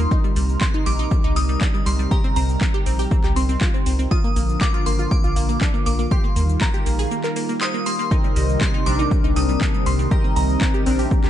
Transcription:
Already playing: A#3 A#4 C6
0.11 C3 G3 D#4, kick, shaker
0.24 G3, shaker
0.36 C2 G3, open hi-hat, shaker
0.49 shaker
0.61 G3 C6, kick, clap, shaker
0.74 D#4, shaker
0.86 A#1 G3 D6, open hi-hat, shaker
0.99 D#4, shaker
1.11 G3, kick, shaker
1.24 C2 D#4, shaker
1.36 C2 G3 D#6, open hi-hat, shaker
1.49 G3, shaker
1.61 D4, kick, clap, shaker
1.74 G3, shaker
1.86 C2 G3 C6, open hi-hat, shaker
1.99 G3, shaker
2.11 G4 A#5, kick, shaker
2.24 C4, shaker
2.36 C2 C4 A#5, open hi-hat, shaker
2.49 shaker
2.61 C4, kick, clap, shaker
2.74 G4, shaker
2.86 A#1 C4, open hi-hat, shaker
2.99 G4, open hi-hat, shaker
3.11 C4, kick, shaker
3.24 C2 G4, clap, shaker
3.36 C2 C4 C6, open hi-hat, shaker
3.49 C4, shaker
3.61 F4, kick, clap, shaker
3.74 C4, shaker
3.86 C2 C4, open hi-hat, shaker
3.99 C4, shaker
4.11 D3 F3 A#3 F4 D#6, kick, shaker
4.24 A#3, shaker
4.36 A#1 A#3, open hi-hat, shaker
4.49 shaker
4.61 A#3 D6, kick, clap, shaker
4.74 F4, shaker
4.86 G#1 A#3 C6, open hi-hat, shaker
4.99 F4, shaker
5.11 A#3 D6, kick, shaker
5.24 A#1 F4, shaker
5.36 A#1 A#3, open hi-hat, shaker
5.49 A#3, shaker
5.61 D4, kick, clap, shaker
5.74 A#3, shaker
5.86 A#1 A#3 D6, open hi-hat, shaker
5.99 A#3, shaker
6.11 D#3 G3 A#3 G4 C6, kick, shaker
6.24 A#3, shaker
6.36 D#2 A#3, open hi-hat, shaker
6.49 shaker
6.61 A#3 A#5, kick, clap, shaker
6.74 G4, shaker
6.86 A#1 A#3, open hi-hat, shaker
6.99 G#4, open hi-hat, shaker
7.11 A#3, shaker
7.24 A#4, clap, shaker
7.36 A#3, open hi-hat, shaker
7.49 A#3, shaker
7.61 C5 D#6, clap, shaker
7.74 A#3, shaker
7.86 A#3 C6, open hi-hat, shaker
7.99 A#3, shaker
8.11 C3 D#3 C4 D#4 A#4 D#5, kick, shaker
8.24 G3, shaker
8.36 C2 G3, open hi-hat, shaker
8.49 shaker
8.61 G3 C6, kick, clap, shaker
8.74 D#4, shaker
8.86 A#1 C3 G3 C4 D4 A#4 D6, open hi-hat, shaker
8.99 D#4, shaker
9.11 G3, kick, shaker
9.24 C2 D#4, shaker
9.36 C2 G3 D#6, open hi-hat, shaker
9.49 G3, shaker
9.61 D4, kick, clap, shaker
9.74 G3, shaker
9.86 C2 G3 C6, open hi-hat, shaker
9.99 G3, shaker
10.11 C3 C4 G4 A#4 D#5 A#5, kick, shaker
10.24 C4, shaker
10.36 C2 C4 A#5, open hi-hat, shaker
10.49 shaker
10.61 C4, kick, clap, shaker
10.74 G4, shaker
10.86 A#1 C3 C4 D4 A#4, open hi-hat, shaker
10.99 G4, open hi-hat, shaker
11.11 C4, kick, shaker
11.24 C2 G4, clap, shaker

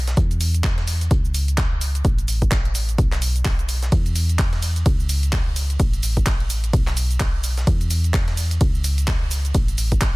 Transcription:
Already playing: B1
0.07 snare, closed hi-hat, shaker
0.17 E2, kick, closed hi-hat, shaker
0.31 closed hi-hat, shaker
0.41 closed hi-hat, open hi-hat, shaker
0.54 closed hi-hat, shaker
0.64 kick, snare, clap, closed hi-hat, shaker
0.78 snare, closed hi-hat
0.87 open hi-hat, shaker
1.01 closed hi-hat, shaker
1.11 C#2, kick, closed hi-hat, shaker
1.25 shaker
1.34 closed hi-hat, open hi-hat, shaker
1.48 closed hi-hat, shaker
1.58 kick, snare, clap, closed hi-hat, shaker
1.81 closed hi-hat, open hi-hat, shaker
1.95 closed hi-hat, shaker
2.05 A1, kick, closed hi-hat, shaker
2.19 closed hi-hat, shaker
2.28 closed hi-hat, open hi-hat, shaker
2.42 kick, closed hi-hat, shaker
2.51 kick, snare, clap, closed hi-hat, shaker
2.65 closed hi-hat
2.75 closed hi-hat, open hi-hat, shaker
2.89 closed hi-hat, shaker
2.98 B1, kick, closed hi-hat, shaker
3.12 snare, clap, shaker
3.22 closed hi-hat, open hi-hat, shaker
3.36 closed hi-hat, shaker
3.45 kick, snare, clap, closed hi-hat, open hi-hat, shaker
3.59 closed hi-hat, shaker
3.69 closed hi-hat, open hi-hat, shaker
3.82 snare, closed hi-hat, shaker
3.92 E2, kick, closed hi-hat, ride, shaker
4.06 closed hi-hat, shaker
4.16 closed hi-hat, open hi-hat, shaker
4.29 closed hi-hat, shaker
4.39 kick, snare, clap, closed hi-hat, ride, shaker
4.53 snare, closed hi-hat
4.62 open hi-hat, shaker
4.76 closed hi-hat, shaker
4.86 C#2, kick, closed hi-hat, ride, shaker
5.00 shaker
5.09 closed hi-hat, open hi-hat, shaker
5.23 closed hi-hat, shaker
5.33 kick, snare, clap, closed hi-hat, ride, shaker
5.56 closed hi-hat, open hi-hat, shaker
5.70 closed hi-hat, shaker
5.80 A1, kick, closed hi-hat, ride, shaker
5.93 closed hi-hat, shaker
6.03 closed hi-hat, open hi-hat, shaker
6.17 kick, closed hi-hat, shaker
6.26 kick, snare, clap, closed hi-hat, ride, shaker
6.40 closed hi-hat
6.50 closed hi-hat, open hi-hat, shaker
6.64 closed hi-hat, shaker
6.73 B1, kick, closed hi-hat, ride, shaker
6.87 snare, clap, shaker
6.97 closed hi-hat, open hi-hat, shaker
7.11 closed hi-hat, shaker
7.20 kick, snare, clap, closed hi-hat, ride, shaker
7.44 closed hi-hat, open hi-hat, shaker
7.58 snare, closed hi-hat, shaker
7.67 E2, kick, closed hi-hat, ride, shaker
7.81 closed hi-hat, shaker
7.91 closed hi-hat, open hi-hat, shaker
8.04 closed hi-hat, shaker
8.14 kick, snare, clap, closed hi-hat, ride, shaker
8.28 snare, closed hi-hat
8.37 open hi-hat, shaker
8.51 closed hi-hat, shaker
8.61 C#2, kick, closed hi-hat, ride, shaker
8.75 shaker
8.84 closed hi-hat, open hi-hat, shaker
8.98 closed hi-hat, shaker
9.08 kick, snare, clap, closed hi-hat, ride, shaker
9.31 closed hi-hat, open hi-hat, shaker
9.45 closed hi-hat, shaker
9.55 A1, kick, closed hi-hat, ride, shaker
9.68 closed hi-hat, shaker
9.78 closed hi-hat, open hi-hat, shaker
9.92 kick, closed hi-hat, shaker
10.01 kick, snare, clap, closed hi-hat, ride, shaker

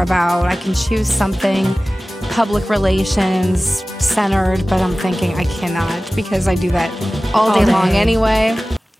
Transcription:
Already playing: C4 G4 C5 D#5
0.07 C2 C4 D#4 G4 A#4, closed hi-hat, shaker
0.20 closed hi-hat, shaker
0.29 C4 D#4 G4 A#4, closed hi-hat, open hi-hat, shaker
0.41 C2 C4 D#4 G4 A#4, kick, shaker
0.52 snare, clap, closed hi-hat, shaker
0.64 snare, shaker
0.74 C2 A#3, kick, closed hi-hat, open hi-hat, shaker
0.87 C5, kick, shaker
0.96 C2, closed hi-hat, shaker
1.09 A#4, snare, shaker
1.18 C5, closed hi-hat, open hi-hat, shaker
1.32 A#1, snare, shaker
1.41 C4, clap, closed hi-hat, shaker
1.54 snare, shaker
1.63 C3 C4 D#4 G4 A#4, snare, closed hi-hat, open hi-hat, shaker
1.77 G2, kick, shaker
1.86 G1 G3 B3 D4 G4 B4 D5, kick, closed hi-hat, shaker
1.99 snare, shaker
2.08 G3 B3 D4 G4 B4, closed hi-hat, open hi-hat, shaker
2.21 G1 B3 D4 G4 B4, snare, shaker
2.31 snare, clap, closed hi-hat, shaker
2.44 snare, shaker
2.53 G1 F3 A#4, open hi-hat, shaker
2.66 G4, closed hi-hat, shaker
2.75 G1, closed hi-hat, shaker
2.88 F4, kick, shaker
2.98 D4 B4, closed hi-hat, open hi-hat, shaker
3.11 F1 B3 D4 G4 B4 D5, kick, shaker
3.20 B3, snare, clap, closed hi-hat, shaker
3.33 snare, shaker
3.43 G2 G3 G4, closed hi-hat, open hi-hat, shaker
3.55 D2 G4, kick, shaker
3.65 G1 B3 D4 G4 B4, closed hi-hat, shaker
3.78 closed hi-hat, shaker
3.87 G3 B3 D4 G4 B4, closed hi-hat, open hi-hat, shaker
4.00 G1 B3 D4 G4 B4, kick, shaker
4.10 snare, clap, closed hi-hat, shaker
4.22 snare, shaker
4.32 G1 F3, kick, closed hi-hat, open hi-hat, shaker
4.45 G4, kick, shaker
4.55 G1 G4, closed hi-hat, shaker
4.68 F4, snare, shaker
4.77 D4 A#4, snare, closed hi-hat, open hi-hat, shaker
4.90 F1 A#4, snare, shaker
5.00 B3, clap, closed hi-hat, shaker
5.12 A#4, snare, closed hi-hat, shaker
5.22 G2 G3 A#4, snare, open hi-hat, shaker
5.35 D2, closed hi-hat, shaker
5.44 G1 B3 D4 G4 B4, kick, closed hi-hat, shaker
5.57 snare, shaker
5.67 G3 B3 D4 G4 B4, closed hi-hat, open hi-hat, shaker
5.79 G1 B3 D4 G4 B4, snare, shaker
5.89 snare, clap, closed hi-hat, shaker
6.02 snare, shaker
6.11 G1 F3, open hi-hat, shaker
6.24 G4, closed hi-hat, shaker
6.34 G1, closed hi-hat, shaker
6.46 F4, kick, shaker
6.56 D4, closed hi-hat, open hi-hat, shaker
6.69 F1 B3 D4 G4 D5, kick, shaker
6.78 B3, snare, clap, closed hi-hat, shaker
6.91 snare, shaker
7.01 G2 G3, snare, closed hi-hat, open hi-hat, shaker
7.13 D2, snare, closed hi-hat, shaker
7.23 G1 B3 D4 G4 B4, snare, closed hi-hat, shaker
7.36 snare, closed hi-hat, shaker
7.45 G3 B3 D4 G4 B4, closed hi-hat, open hi-hat, shaker
7.58 G1 B3 D4 G4 B4, kick, shaker
7.68 snare, clap, closed hi-hat, shaker
7.81 snare, shaker
7.90 G1 F3, kick, closed hi-hat, open hi-hat, shaker
8.03 G4, kick, shaker
8.13 G1, closed hi-hat, shaker
8.25 F4, snare, shaker
8.35 G3, closed hi-hat, open hi-hat, shaker
8.48 D4, snare, shaker
8.57 B3, snare, clap, closed hi-hat, shaker
8.70 D2, snare, closed hi-hat, shaker

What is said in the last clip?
about? I can choose something public relations centered, but I'm thinking I cannot because I do that all day, All long anyway.